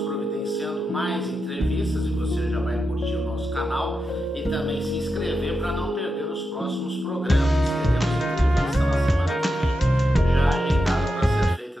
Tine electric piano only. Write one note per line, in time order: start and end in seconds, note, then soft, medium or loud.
0.00 0.89 G#3 soft
0.00 0.89 C4 soft
0.00 0.89 D#4 soft
0.00 0.91 G#4 medium
0.00 0.89 A#4 medium
0.89 1.56 F#3 soft
0.89 1.56 B3 soft
0.89 1.57 E4 medium
1.60 2.07 F3 soft
1.60 2.08 A#3 soft
1.60 2.08 D#4 medium
2.31 3.04 F4 medium
3.02 3.58 C#5 medium
3.57 4.11 A#4 medium
4.09 4.25 C5 medium
4.46 4.93 G#3 soft
4.46 4.94 C4 soft
4.46 4.94 D#4 soft
4.46 5.19 A#4 medium
5.18 5.84 G#4 medium
5.88 6.61 G#4 medium
6.60 7.27 F#3 soft
6.60 7.28 B3 soft
6.60 7.28 E4 medium
7.30 10.12 D#3 medium
7.30 10.12 C#4 medium
7.30 10.13 F4 medium
7.30 10.13 A#4 medium
7.34 10.14 D#5 medium
10.15 11.58 F3 medium
10.15 11.58 F4 medium
10.15 11.58 G#4 medium
10.15 11.58 C5 medium
10.19 11.58 D#5 medium